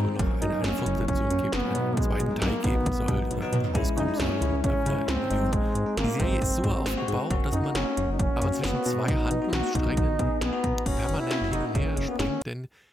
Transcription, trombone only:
0.42 D#4
0.64 C#4
1.08 C#4
1.53 B3
1.97 G#3
2.42 A#3
2.64 B3
3.97 D#4
4.20 C#4
4.64 C#4
5.09 C4
5.53 G#3
5.97 A#3
6.20 C4
7.53 D#4
7.75 C#4
8.12 D#4
8.20 C#4
8.64 B3
9.09 D#4
9.53 F#4
9.75 D#4
10.42 B3
10.86 C#4
11.19 E4
11.53 D#4
11.68 D#4
11.75 C#4
12.08 B3
12.20 C#4

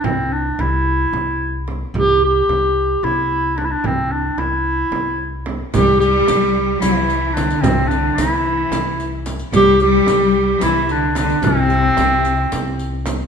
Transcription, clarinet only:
0.04 C4
0.33 D4
0.60 E4
1.97 G4
2.24 G4
3.04 E4
3.57 D4
3.65 E4
3.70 D4
3.86 C4
4.11 D4
4.38 E4
5.74 G4
6.00 G4
6.81 E4
7.33 D4
7.61 C4
7.88 D4
8.15 D#4
8.30 E4
9.56 G4
9.82 G4
10.63 E4
10.91 D4
11.17 D4
11.43 C4

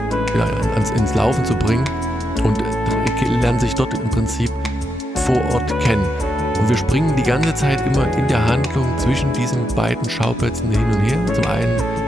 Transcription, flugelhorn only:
0.12 B4
0.63 A4
0.98 F#4
1.69 E4
2.38 A4
5.16 F#4
5.70 B4
6.21 A4
6.84 A4
6.92 G#4
7.26 F#4
7.61 F#4
7.96 G#4
8.66 E4
10.77 G#4
11.29 C#5
11.80 A4

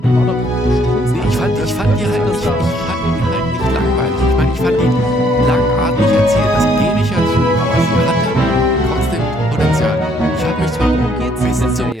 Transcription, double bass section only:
0.04 B1
0.24 B1
0.44 B1
0.64 B1
0.84 B1
1.03 B1
1.24 G#1
1.43 G#1
1.63 G#1
1.83 G#1
2.02 G#1
2.23 G#1
2.41 E1
2.62 E1
2.82 E1
3.02 E1
3.21 E1
3.40 E1
3.61 C2
3.81 C2
4.00 C2
4.20 C2
4.40 C2
4.59 C2
4.78 B1
4.98 B1
5.18 B1
5.36 B1
5.57 B1
5.77 B1
5.96 G#1
6.17 G#1
6.36 G#1
6.55 G#1
6.76 G#1
6.96 G#1
7.16 E1
7.36 E1
7.55 E1
7.75 E1
7.95 E1
8.15 E1
8.35 C2
8.56 C2
8.76 C2
8.97 C2
9.17 A#1
9.38 A#1
9.59 D#2
9.80 D#2
9.99 D#2
10.19 D#2
10.40 D#2
10.59 D#2
10.80 B1
11.00 B1
11.20 B1
11.40 B1
11.60 B1
11.80 B1

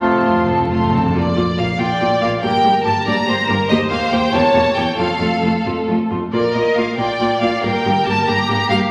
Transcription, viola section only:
0.00 C4
0.24 A3
0.47 C4
0.70 A3
0.92 C4
1.15 A#3 F4
1.36 A#3 F4
1.58 A#3 F4
1.79 A#3 F4
2.00 A#3 F4
2.21 A#3 F4
2.43 A#3 G4
2.64 A#3 G4
2.85 A#3 G4
3.06 A#3 G4
3.28 A#3 G4
3.49 A#3 G4
3.70 A#3 G4
3.91 A#3 G4
4.12 A#3 G4
4.33 A#3 G4
4.55 A#3 G4
4.77 A#3 G4
4.99 A3 F4
5.20 A3 F4
5.43 A3 F4
5.66 A3 F4
5.88 A3 F4
6.10 A3 F4
6.33 A#3 F4
6.55 A#3 F4
6.77 A#3 F4
6.98 A#3 F4
7.20 A#3 F4
7.42 A#3 F4
7.63 A#3 G4
7.84 A#3 G4
8.06 A#3 G4
8.27 A#3 G4
8.49 A#3 G4
8.70 A#3 G4

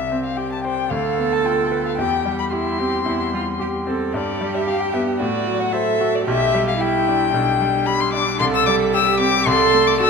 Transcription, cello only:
0.90 A4
1.99 G4
2.52 E4
2.79 G4
3.06 E4
3.35 F4
3.61 G4
3.87 A4
4.13 G4
5.19 F#4
5.72 A4
6.25 G4
6.78 E4
7.33 D4
8.39 A4
8.94 G4
9.48 A4
10.02 A4

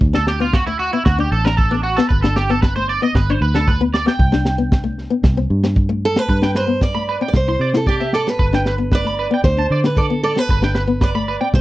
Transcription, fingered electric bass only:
0.01 D2
1.06 D2
1.31 A1
2.10 G1
3.15 G1
3.41 D2
4.19 C2
5.23 C2
5.50 G2
6.29 G2
7.33 C2
7.59 C3
8.39 G1
9.44 D2
9.70 D3
10.49 G1
11.53 C2

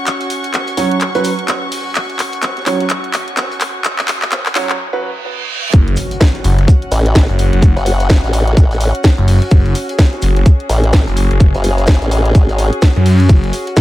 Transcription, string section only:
Already playing: C#4 F#4 F#5 C#6
5.73 C#4
5.91 F#4
6.15 F#5
9.92 G#4
13.70 F#5

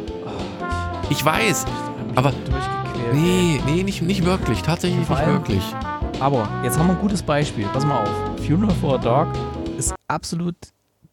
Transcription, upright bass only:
0.07 F2
0.39 G2
0.59 muted upright bass stroke
0.71 F2
1.03 G2
1.35 A2
1.67 A#2
1.98 A2
2.18 muted upright bass stroke
2.29 E2
2.62 C2
2.94 G1
3.26 A1
3.58 A#1
3.90 C2
4.22 D#2
4.54 F2
4.85 C3
4.96 A2
5.07 F2
5.18 A#2
5.49 A2
5.81 F2
6.14 A#1
6.34 muted upright bass stroke
6.45 B1
6.78 D2
7.09 A#1
7.41 G1
7.74 A1
7.85 G#1
7.96 E1
8.05 F#1
8.38 G#1
8.69 B1
9.02 C2
9.34 D#2
9.65 E2
9.86 muted upright bass stroke

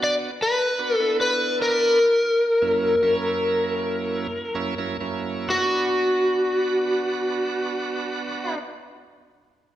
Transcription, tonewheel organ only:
Already playing: B3 D4 F#4
0.79 B3 D4 F#4
1.00 B3 D4 E4
2.62 F#2 A#3 C#4 E4
3.03 F#2 A#3 C#4 E4
4.55 F#2 A#3 C#4 E4
4.78 F#2 A#3 C#4 E4
5.00 F#2 A#3 C#4 E4
5.48 B3 D4 F#4

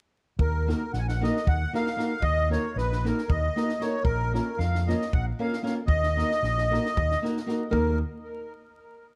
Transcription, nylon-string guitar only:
0.67 A#3 D#4 F#4 A#4
1.21 A#3 D#4 F#4 A#4
1.73 A#3 D#4 F#4 A#4
1.96 A#3 D#4 F#4 A#4
2.49 A#3 D#4 F#4 A#4
3.04 A#3 D#4 F#4 A#4
3.56 A#3 D#4 F#4 A#4
3.79 A#3 D#4 F#4 A#4
4.33 A#3 C#4 F4 A#4
4.87 A#3 C#4 F4 A#4
5.39 A#3 C#4 F4 A#4
5.63 A#3 C#4 F4 A#4
6.16 A#3 D#4 F#4 A#4
6.71 A#3 D#4 F#4 A#4
7.22 A#3 D#4 F#4 A#4
7.46 A#3 D#4 F#4 A#4
7.71 A#3 D#4 F#4 A#4

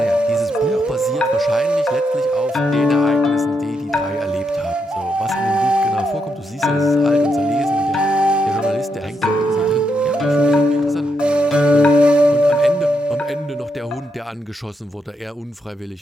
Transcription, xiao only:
Already playing: D5
0.56 A4
0.89 C5
1.23 D5
1.87 C5
2.49 F5
2.58 D5
3.89 F5
3.94 D5
4.65 F5
4.92 A5
5.02 G5
5.34 G5
6.00 D5
6.58 F5
6.65 D5
7.25 G5
7.32 F5
7.64 G5
7.96 G5
8.62 D5
9.25 A4
9.89 C5
10.14 F5
10.24 D5
11.20 D5
11.52 D5

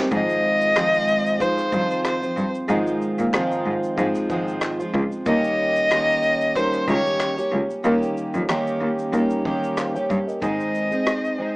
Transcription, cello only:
0.12 G#2
1.73 G2
2.37 G2
2.69 G#2
3.19 A#2
3.65 G#2
3.98 G#2
4.94 C#2
5.26 D#2
6.88 C#2
7.52 C#2
7.84 D#2
8.34 F2
8.81 D#2
9.13 D#2
10.10 G2
10.42 G#2

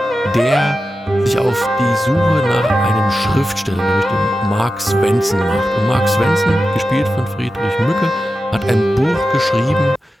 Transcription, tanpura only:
Already playing: G2 C3 G3
0.59 G3
1.21 G3
1.83 G2
2.44 C3
3.05 G3
3.66 G3
4.26 G2
4.88 C3
5.49 G3
6.09 G3
6.70 G2
7.30 C3
7.92 G3
8.51 G3
9.11 G2
9.70 C3

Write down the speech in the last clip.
der sich auf die Suche nach einem Schriftsteller, nämlich dem Mark Svensson macht. Und Mark Svensson, gespielt von Friedrich Mücke, hat ein Buch geschrieben,